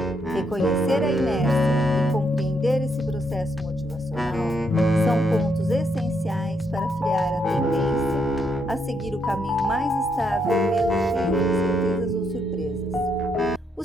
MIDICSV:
0, 0, Header, 1, 3, 480
1, 0, Start_track
1, 0, Key_signature, 3, "minor"
1, 0, Tempo, 821918
1, 833, Time_signature, 4, 2, 24, 8
1, 7918, End_track
2, 0, Start_track
2, 0, Title_t, "Tine electric piano"
2, 0, Program_c, 0, 4
2, 0, Control_c, 0, 64, 127
2, 0, Note_on_c, 0, 54, 74
2, 0, Note_on_c, 0, 64, 64
2, 0, Note_on_c, 0, 68, 65
2, 0, Note_on_c, 0, 69, 78
2, 318, Note_off_c, 0, 54, 0
2, 327, Note_off_c, 0, 64, 0
2, 337, Note_off_c, 0, 68, 0
2, 344, Note_on_c, 0, 54, 73
2, 347, Note_off_c, 0, 69, 0
2, 351, Note_on_c, 0, 73, 67
2, 362, Control_c, 0, 64, 0
2, 362, Note_on_c, 0, 64, 63
2, 371, Note_on_c, 0, 70, 73
2, 474, Control_c, 0, 64, 127
2, 808, Note_on_c, 0, 50, 72
2, 826, Note_on_c, 0, 57, 67
2, 829, Note_off_c, 0, 54, 0
2, 832, Note_off_c, 0, 73, 0
2, 838, Note_off_c, 0, 64, 0
2, 841, Control_c, 0, 64, 0
2, 842, Note_off_c, 0, 70, 0
2, 847, Note_on_c, 0, 62, 70
2, 867, Note_on_c, 0, 73, 82
2, 931, Control_c, 0, 64, 127
2, 2717, Note_off_c, 0, 50, 0
2, 2726, Note_off_c, 0, 57, 0
2, 2728, Note_on_c, 0, 45, 72
2, 2737, Note_off_c, 0, 62, 0
2, 2747, Note_off_c, 0, 73, 0
2, 2750, Note_on_c, 0, 52, 70
2, 2760, Control_c, 0, 64, 0
2, 2770, Note_on_c, 0, 56, 66
2, 2788, Note_on_c, 0, 73, 83
2, 2849, Control_c, 0, 64, 127
2, 3947, Note_off_c, 0, 73, 0
2, 3955, Note_on_c, 0, 83, 62
2, 4096, Note_off_c, 0, 83, 0
2, 4101, Note_on_c, 0, 81, 62
2, 4106, Note_on_c, 0, 73, 56
2, 4330, Note_off_c, 0, 81, 0
2, 4332, Note_off_c, 0, 73, 0
2, 4349, Note_on_c, 0, 80, 64
2, 4353, Note_on_c, 0, 71, 52
2, 4398, Note_off_c, 0, 45, 0
2, 4405, Note_on_c, 0, 49, 69
2, 4408, Note_off_c, 0, 52, 0
2, 4418, Note_off_c, 0, 56, 0
2, 4424, Note_on_c, 0, 61, 63
2, 4442, Control_c, 0, 64, 0
2, 4444, Note_on_c, 0, 62, 48
2, 4456, Note_off_c, 0, 71, 0
2, 4463, Note_on_c, 0, 71, 75
2, 4482, Note_on_c, 0, 64, 64
2, 4486, Note_off_c, 0, 62, 0
2, 4534, Control_c, 0, 64, 127
2, 4574, Note_off_c, 0, 80, 0
2, 5393, Note_on_c, 0, 83, 71
2, 5532, Note_off_c, 0, 83, 0
2, 5542, Note_on_c, 0, 81, 64
2, 5627, Note_off_c, 0, 81, 0
2, 5633, Note_on_c, 0, 80, 67
2, 5772, Note_off_c, 0, 80, 0
2, 5782, Note_on_c, 0, 80, 62
2, 6006, Note_off_c, 0, 80, 0
2, 6025, Note_on_c, 0, 78, 58
2, 6076, Note_off_c, 0, 49, 0
2, 6085, Note_off_c, 0, 61, 0
2, 6099, Note_on_c, 0, 55, 69
2, 6105, Note_off_c, 0, 71, 0
2, 6108, Note_off_c, 0, 78, 0
2, 6109, Note_on_c, 0, 65, 59
2, 6115, Note_off_c, 0, 64, 0
2, 6115, Note_on_c, 0, 77, 65
2, 6118, Note_on_c, 0, 69, 64
2, 6121, Control_c, 0, 64, 0
2, 6128, Note_on_c, 0, 70, 78
2, 6213, Control_c, 0, 64, 127
2, 6253, Note_off_c, 0, 77, 0
2, 6260, Note_on_c, 0, 77, 66
2, 6564, Note_on_c, 0, 54, 74
2, 6569, Note_off_c, 0, 77, 0
2, 6582, Note_on_c, 0, 64, 65
2, 6586, Note_off_c, 0, 55, 0
2, 6591, Note_off_c, 0, 65, 0
2, 6596, Note_off_c, 0, 69, 0
2, 6601, Note_off_c, 0, 70, 0
2, 6602, Control_c, 0, 64, 0
2, 6602, Note_on_c, 0, 68, 65
2, 6620, Note_on_c, 0, 69, 81
2, 6707, Control_c, 0, 64, 127
2, 7529, Note_off_c, 0, 64, 0
2, 7539, Note_off_c, 0, 68, 0
2, 7548, Note_off_c, 0, 69, 0
2, 7556, Note_on_c, 0, 78, 61
2, 7558, Note_on_c, 0, 69, 50
2, 7783, Note_off_c, 0, 78, 0
2, 7784, Note_off_c, 0, 69, 0
2, 7796, Note_on_c, 0, 76, 66
2, 7798, Note_on_c, 0, 68, 58
2, 7918, Note_off_c, 0, 54, 0
2, 7918, Note_off_c, 0, 68, 0
2, 7918, Note_off_c, 0, 76, 0
2, 7918, End_track
3, 0, Start_track
3, 0, Title_t, "Baritone saxophone"
3, 0, Program_c, 1, 67
3, 0, Note_on_c, 1, 42, 88
3, 74, Note_off_c, 1, 42, 0
3, 123, Note_on_c, 1, 40, 79
3, 241, Note_off_c, 1, 40, 0
3, 363, Note_on_c, 1, 42, 90
3, 480, Note_off_c, 1, 42, 0
3, 510, Note_on_c, 1, 44, 78
3, 602, Note_on_c, 1, 48, 87
3, 610, Note_off_c, 1, 44, 0
3, 793, Note_off_c, 1, 48, 0
3, 838, Note_on_c, 1, 47, 96
3, 1226, Note_off_c, 1, 47, 0
3, 2430, Note_on_c, 1, 47, 91
3, 2501, Note_off_c, 1, 47, 0
3, 2523, Note_on_c, 1, 46, 76
3, 2714, Note_off_c, 1, 46, 0
3, 2762, Note_on_c, 1, 45, 102
3, 3149, Note_off_c, 1, 45, 0
3, 4348, Note_on_c, 1, 45, 77
3, 4420, Note_off_c, 1, 45, 0
3, 4439, Note_on_c, 1, 37, 94
3, 5022, Note_off_c, 1, 37, 0
3, 6120, Note_on_c, 1, 43, 87
3, 6239, Note_off_c, 1, 43, 0
3, 6359, Note_on_c, 1, 43, 79
3, 6478, Note_off_c, 1, 43, 0
3, 6509, Note_on_c, 1, 41, 79
3, 6580, Note_off_c, 1, 41, 0
3, 6601, Note_on_c, 1, 42, 95
3, 6988, Note_off_c, 1, 42, 0
3, 7712, Note_on_c, 1, 40, 44
3, 7746, Note_off_c, 1, 40, 0
3, 7801, Note_on_c, 1, 40, 82
3, 7918, Note_off_c, 1, 40, 0
3, 7918, End_track
0, 0, End_of_file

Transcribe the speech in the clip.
Reconhecer a inércia e compreender esse processo motivacional são pontos essenciais para frear a tendência a seguir o caminho mais estável e menos cheio de incertezas ou surpresas. O